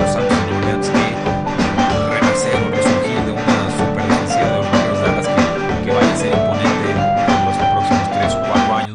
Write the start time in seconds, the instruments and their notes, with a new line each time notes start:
0.00 upright bass C2, clean electric guitar G2 D3 D5, steel-string acoustic guitar F3 B3 D4 G4, upright piano B4 D5 G5
0.17 clean electric guitar G2 D3 B4, steel-string acoustic guitar F3 B3 D4 G4, upright piano B4 D5 G5, snare
0.30 upright bass E2, steel-string acoustic guitar G2 D3 F3 B3 D4, clean electric guitar E3 A4, upright piano B4 D5 G5, snare, hi-hat pedal
0.49 clean electric guitar G2 D3 G4, steel-string acoustic guitar F3 B3 D4 G4, upright piano B4 D5 G5, muted upright bass stroke, snare
0.61 upright bass G1, steel-string acoustic guitar G2 D3 F3 B3 D4 G4, clean electric guitar G2 D3, upright piano B4 D5 G5, kick, snare
0.81 clean electric guitar G2 D3, steel-string acoustic guitar F3 B3 D4 G4, upright piano B4 D5 G5, snare
0.92 upright bass B1, steel-string acoustic guitar G2 D3 F3 B3 D4 G4, clean electric guitar G2 E3, upright piano B4 D5 G5, snare, hi-hat pedal
1.12 clean electric guitar G2 D3, steel-string acoustic guitar B3 D4 G4, upright piano B4 D5 G5, snare
1.16 steel-string acoustic guitar F3
1.24 upright bass C2, clean electric guitar G2 D3, steel-string acoustic guitar F3 B3, upright piano B4 D5 G5, kick, snare
1.28 steel-string acoustic guitar D4 G4
1.44 clean electric guitar G2 D3, steel-string acoustic guitar F3 B3 D4 G4, upright piano B4 D5 A5, muted upright bass stroke, snare
1.57 upright bass E2, steel-string acoustic guitar G2 D3 F3 B3 D4 G4, clean electric guitar G2 E3, upright piano B4 D5 G5, snare, hi-hat pedal
1.76 clean electric guitar G2 D3 G5, steel-string acoustic guitar F3 D4 G4, upright piano B4 D5 G5, muted upright bass stroke, snare
1.89 upright bass D2, clean electric guitar D3 A3 D5, steel-string acoustic guitar D3 F#3 C4 D4 A4, upright piano A4 D5 F#5, kick, snare, splash
2.08 clean electric guitar D3 A3, steel-string acoustic guitar C4 D4 A4, upright piano A4 D5 F#5, snare
2.20 upright bass F#2, steel-string acoustic guitar D3 F#3 C4 D4 A4, clean electric guitar D3 C5, upright piano A4 F#5, snare, hi-hat pedal
2.40 clean electric guitar D3 A3, steel-string acoustic guitar D4 A4, upright piano A4 D5 F#5, muted upright bass stroke, snare
2.47 snare
2.52 upright bass G2, clean electric guitar D3 A3 A#4, steel-string acoustic guitar F#3 C4 D4 A4, upright piano A4 D5 F#5, kick, snare
2.71 clean electric guitar D3 A3 C5, steel-string acoustic guitar C4 D4 A4, upright piano A4 D5 F#5, snare
2.84 upright bass B2, steel-string acoustic guitar D3 F#3 C4 D4 A4, clean electric guitar D3 B3, upright piano D5 F#5, snare, hi-hat pedal
3.03 clean electric guitar D3 A3 A4, steel-string acoustic guitar C4 D4 A4, upright piano A4 D5 E5, muted upright bass stroke, snare
3.11 snare
3.15 upright bass D2, steel-string acoustic guitar D3 F#3 C4 D4 A4, clean electric guitar D3 A3, upright piano A4 D5 F#5, kick, snare
3.34 clean electric guitar D3 A3, steel-string acoustic guitar C4 D4 A4, upright piano A4 D5 F#5, snare
3.46 upright bass F#2, steel-string acoustic guitar D3 F#3 C4 D4 A4, clean electric guitar D3 B3, upright piano A4 D5 F#5, snare, hi-hat pedal
3.66 clean electric guitar D3 A3, steel-string acoustic guitar C4 D4 A4, upright piano A4 D5 F#5, muted upright bass stroke, snare
3.78 upright bass G2, clean electric guitar D3 A3, steel-string acoustic guitar F#3 C4 D4 A4, upright piano A4 D5 F#5, kick, snare
3.98 clean electric guitar D3 A3, steel-string acoustic guitar C4 D4 A4, upright piano A4 D5 F#5, muted upright bass stroke, snare
4.09 upright bass B2, steel-string acoustic guitar D3 F#3 C4 D4 A4, clean electric guitar D3 B3, upright piano A4 D5 F#5, snare, hi-hat pedal
4.29 clean electric guitar D3 A3 F5, steel-string acoustic guitar C4 D4 A4, upright piano A4 D5 F#5, muted upright bass stroke, snare
4.35 snare
4.41 upright bass G1, steel-string acoustic guitar G2 D3 F3 B3 D4 G4, clean electric guitar G2 D3 D5, upright piano B4 D5 G5, kick, snare
4.61 clean electric guitar G2 D3, steel-string acoustic guitar F3 B3 D4 G4, upright piano B4 D5 G5, muted upright bass stroke, snare
4.73 upright bass B1, steel-string acoustic guitar G2 D3 F3 B3 D4 G4, clean electric guitar G2 E3 D5, upright piano B4 D5 E5, snare, hi-hat pedal
4.93 clean electric guitar G2 D3, steel-string acoustic guitar F3 B3 D4 G4, upright piano B4 D5 E5, snare
5.04 upright bass C2, clean electric guitar G2 D3 A#4, steel-string acoustic guitar F3 B3, upright piano B4 D5 G5, kick, snare
5.08 steel-string acoustic guitar D4 G4
5.24 clean electric guitar G2 D3 D5, steel-string acoustic guitar F3 B3 D4 G4, upright piano B4 D5 G5, snare
5.37 upright bass E2, steel-string acoustic guitar G2 D3 F3 B3 D4 G4, clean electric guitar G2 E3, upright piano B4 D5 G5, snare, hi-hat pedal
5.55 clean electric guitar G2 D3 G4, steel-string acoustic guitar B3 D4, upright piano B4 D5 G5, snare
5.60 steel-string acoustic guitar F3
5.68 upright bass D2, steel-string acoustic guitar D3 F#3 C4 D4 A4, clean electric guitar D3 A3, upright piano A4 D5 F#5, kick, snare
5.88 clean electric guitar D3 A3 B4, steel-string acoustic guitar C4 D4 A4, upright piano A4 D5 F#5, snare
5.99 upright bass F#2, clean electric guitar D3 E4, steel-string acoustic guitar D3 F#3 C4 D4 A4, upright piano A4 F#5, snare, hi-hat pedal
6.19 clean electric guitar D3 A3 B4, steel-string acoustic guitar D4 A4, upright piano A4 D5 E5, muted upright bass stroke, snare
6.23 steel-string acoustic guitar C4
6.31 upright bass G2, steel-string acoustic guitar F#3 C4 D4, clean electric guitar A3 E5, upright piano A4 D5 F#5, kick, snare
6.35 steel-string acoustic guitar A4
6.50 clean electric guitar D3 A3 D5, steel-string acoustic guitar C4 D4 A4, upright piano A4 D5 F#5, muted upright bass stroke, snare
6.62 upright bass B2, steel-string acoustic guitar D3 F#3 C4 D4 A4, clean electric guitar D3 A4, upright piano A4 D5 F#5, snare, hi-hat pedal
6.82 clean electric guitar D3 A3 G4, steel-string acoustic guitar C4 D4 A4, upright piano A4 D5 E5, muted upright bass stroke, snare
6.94 upright bass G1, steel-string acoustic guitar G2 D3 F3 B3 F4 G4, clean electric guitar G2 D3 F5, upright piano B4 D5 G5, kick, snare
7.13 clean electric guitar G2 D3, steel-string acoustic guitar F3 B3 F4 G4, upright piano B4 D5 G5, snare
7.26 upright bass B1, steel-string acoustic guitar G2 D3 F3 B3 G4, clean electric guitar G2 E3 G5, upright piano B4 D5 G5, snare, hi-hat pedal
7.46 clean electric guitar G2 D3, steel-string acoustic guitar F3 B3 F4 G4, upright piano B4 D5 G5, snare
7.54 upright piano B4, snare
7.58 upright bass C2, clean electric guitar D3 G5, steel-string acoustic guitar F3, upright piano D5 G5, kick, snare
7.77 clean electric guitar G2 D3, steel-string acoustic guitar F3 B3 F4 G4, upright piano B4 D5 G5, muted upright bass stroke, snare
7.90 upright bass E2, steel-string acoustic guitar G2 D3 F3 B3 F4 G4, clean electric guitar G2 E3, upright piano B4 D5 G5, snare, hi-hat pedal
8.09 clean electric guitar G2 D3 F5, steel-string acoustic guitar F3 B3 F4 G4, upright piano B4 D5 G5, snare
8.17 snare
8.21 upright bass C2, clean electric guitar C3 G3 E5, steel-string acoustic guitar C3 G3 A#3 E4 G4, upright piano C5 E5 G5, kick, snare
8.41 clean electric guitar C3 G3, steel-string acoustic guitar A#3 E4 G4, upright piano C5 E5 G5, snare
8.53 upright bass E2, steel-string acoustic guitar C3 G3 A#3 E4 G4, clean electric guitar C3 A3 G5, upright piano C5 G5, snare, hi-hat pedal
8.72 clean electric guitar C3 G3, steel-string acoustic guitar A#3 E4 G4, upright piano C5 E5 G5, muted upright bass stroke, snare
8.81 snare